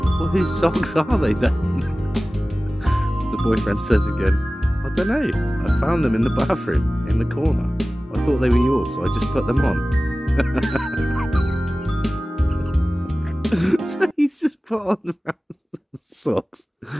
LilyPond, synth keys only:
\new Staff \with { instrumentName = "Synth keys" } { \time 4/4 \key f \minor \tempo 4 = 85 <aes c' ees' g'>8 <aes c' ees' g'>4 <aes c' ees' f' g'>4. r4 | <bes c' ees' f'>4. r2 <bes c' ees' f'>8 | <aes c' ees' f'>4. r2 <bes c' ees' g'>8~ | <bes c' ees' g'>4 r2 r8 <bes c' ees' g'>8 |
<aes c' ees' ges' g'>4. r2 <aes c' ees' f'>8 | }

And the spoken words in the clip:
Well, whose socks are they then? the boyfriend says again, I don't know. I found them in the bathroom, in the corner. I thought they were yours, so I just put them on. so he's just put on random socks,